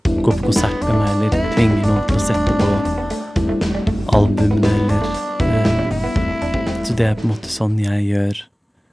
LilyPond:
<<
  \new Staff \with { instrumentName = "Tenor saxophone" } { \time 4/4 \key e \minor \tempo 4 = 118 r4 b8 d'4 e'4 d'8 | d'2. r4 | r4 b8 d'4 e'4 e'8~ | e'2~ e'8 r4. | }
  \new Staff \with { instrumentName = "FM electric piano" } { \time 4/4 \key e \minor <g b d' e'>8 r16 <g b d' e'>4. r16 <g b d' e'>4~ <g b d' e'>16 r16 | <g a c' d'>8 r16 <g a c' d'>4. r16 <g a c' e'>4~ <g a c' e'>16 r16 | <g b d' e'>8 r16 <g b d' e'>4. r16 <g b d' e'>4~ <g b d' e'>16 r16 | <g a c' e'>8 r16 <g a c' e'>4. r16 <g a c' e'>4~ <g a c' e'>16 r16 | }
  \new Staff \with { instrumentName = "Clean electric guitar" } { \time 4/4 \key e \minor r8 d'16 b16 b16 r8 a16 r8 b16 a16 r16 g16 r16 b16 | r8 d'16 c'16 c'16 r8 b16 a16 r8 a16 r16 g16 a16 r16 | r8 d'16 b16 b16 r8 a16 r8 b16 a16 r16 g16 r16 b16 | r8 d'16 c'16 c'16 r8 b16 a16 r8 a16 r16 g16 a16 r16 | }
  \new Staff \with { instrumentName = "FM bass" } { \clef bass \time 4/4 \key e \minor e,,8 e,,8 e,,8 e,,8. r16 e,,8 e,,8 fis,,8 | e,,8 e,,8 e,,8 e,,8. r16 e,,8 e,,8 fis,,8 | e,,8 e,,8 e,,8 e,,8. r16 e,,8 e,,8 fis,,8 | e,,8 e,,8 e,,8 e,,8. r16 e,,8 e,,8 fis,,8 | }
  \new DrumStaff \with { instrumentName = "Drums" } \drummode { \time 4/4 <hh bd>8 hh8 <hh sn>8 hh8 hh8 <hh bd>8 <hh sn>8 hh8 | <hh bd>8 hh16 bd16 <hh sn>8 hh8 hh8 <hh bd>8 <hh sn>8 <hho bd>8 | <hh bd>8 hh8 <hh sn>8 hh8 hh8 <hh bd>8 <hh sn>8 hho8 | <hh bd>8 hh16 bd16 <hh sn>8 hh8 sn16 sn16 sn16 sn16 sn16 sn16 sn16 sn16 | }
>>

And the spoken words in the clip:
gå på konsert med meg, eller tvinger noen til å sette på albumene, eller ehm, Så det er på en måte sånn jeg gjør